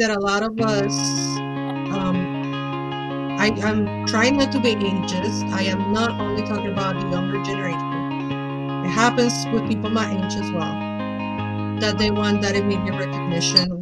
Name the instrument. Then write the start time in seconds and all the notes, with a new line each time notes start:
clean electric guitar
0.59 C#3
0.78 F4
0.98 G#4
1.17 F4
1.36 G#4
1.56 C#4
1.76 D#4
1.86 F4
1.95 G#4
2.14 C#3
2.34 D#4
2.43 F4
2.53 G#4
2.73 F4
2.92 G#4
3.10 C#4
3.30 F4
3.48 G#2
3.68 G#2
3.87 D#4
4.07 G#4
4.16 A#4
4.27 D#4
4.46 G#4
4.56 A#4
4.65 C4
4.84 D#4
5.03 G#4
5.12 A#4
5.22 G#2
5.41 D#4
5.61 A#4
5.80 D#4
6.00 G#4
6.10 A#4
6.19 C4
6.38 D#4
6.58 A#4
6.77 C#3 G#4
6.96 F4
7.16 G#4
7.35 F4
7.53 G#4
7.72 F4
7.92 C#4
8.11 D#4
8.20 F4
8.30 C#3 G#4
8.50 F4
8.69 G#4
8.88 F4
9.07 G#4
9.27 F4
9.46 C#4
9.65 G#2
9.84 G#2 G#4
10.04 D#4
10.23 G#4
10.41 D#4
10.62 G#4
10.81 D#4
10.99 C4
11.19 D#4
11.38 G#2 G#4
11.58 D#4
11.77 G#4
11.97 D#4
12.16 G#4
12.35 D#4
12.55 C4
12.74 D#4
12.92 C#3 G#4
13.13 F4
13.31 G#4
13.51 F4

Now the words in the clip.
that a lot of us, um, I, I'm trying not to be ageist. I am not only talking about the younger generation. It happens with people my age as well, that they want that immediate recognition